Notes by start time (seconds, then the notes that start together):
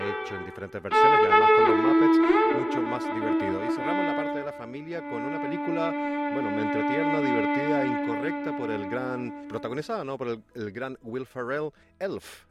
Already playing: G4
0.92 A4
1.31 A4
1.44 A4
1.69 E4
2.23 A4
2.50 D4
2.59 E4
2.69 D4
2.77 E4
2.86 D4
2.95 E4
3.04 D4
3.12 E4
3.21 D4
3.30 E4
3.40 D4
3.48 E4
3.58 D4
3.68 E4
3.78 D4
4.95 D4